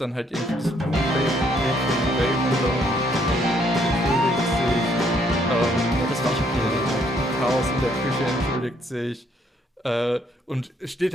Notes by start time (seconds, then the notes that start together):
0.34 snare
0.49 high tom
0.64 mid tom
0.80 floor tom
0.94 C2 C3 G3 C4 F5, kick, open hi-hat
1.10 C3 G3 C4 D#5
1.26 C2 C3 G3 C4, snare, open hi-hat
1.41 C2 C3 G3 C4 G5, kick
1.55 C2 C3 G3 C4 F5, kick, open hi-hat
1.71 C2 C3 G3 C4 D#5
1.88 C2 C3 G3 C4, snare, open hi-hat
2.03 C3 G3 C4 D#5, kick
2.19 C2 C3 G3 C4, kick, open hi-hat
2.35 C2 C3 G3 C4
2.51 C2 C3 G3 C4, snare, open hi-hat
2.66 C3 G3 C4, kick
2.81 G2 C3 G3 C4, kick, open hi-hat
2.97 C2 C3 G3 C4
3.12 G#1 C3 G3 C4, snare, open hi-hat
3.28 A#1 A#2 F3 A#3, kick, crash
3.43 A#1 A#2 F3 A#3 G5
3.59 A#2 F3 A#3 F5
3.74 A#1 A#2 F3 A#3, snare, open hi-hat
3.90 A#1 A#2 F3 A#3 G#5, kick
4.05 A#1 A#2 F3 A#3 A#5, kick, open hi-hat
4.21 A#1 A#2 F3 A#3
4.29 F5
4.37 A#1 A#2 F3 A#3, snare, open hi-hat
4.52 A#2 F3 A#3 F5, kick
4.67 A#1 A#2 F3 A#3 F5, kick, open hi-hat
4.83 A#1 A#2 F3 A#3 D5
4.99 A#1 A#2 F3 A#3, snare, open hi-hat
5.14 A#2 F3 A#3, kick
5.29 F2 A#2 F3 A#3, kick, snare
5.45 A#1 A#2 F3 A#3
5.61 F2 A#2 F3 A#3, snare
5.76 A#1 A#2 F3 A#3, snare
5.92 C2 C3 G3 C4, kick, open hi-hat
6.08 C2 C3 G3 C4, open hi-hat
6.22 C2 C3 G3 C4, snare, open hi-hat
6.38 C2 C3 G3 C4, kick, open hi-hat
6.52 C2 C3 G3 C4, kick, open hi-hat
6.68 C2 C3 G3 C4, open hi-hat
6.83 C2 C3 G3 C4, snare, open hi-hat
7.00 C2 C3 G3 C4, kick, open hi-hat
7.16 C2 C3 G3 C4, kick, open hi-hat
7.31 C2 C3 G3 C4, open hi-hat
7.47 C2 C3 G3 C4, snare, open hi-hat
7.62 C2 C3 G3 C4, kick, open hi-hat
7.78 C2 C3 G3 C4, kick, open hi-hat
7.93 C2 C3 G3 C4, open hi-hat
8.09 C2 C3 G3 C4, snare
8.25 C2 C3 G3 C4, snare
8.39 C2 C3 G3 C4, kick, crash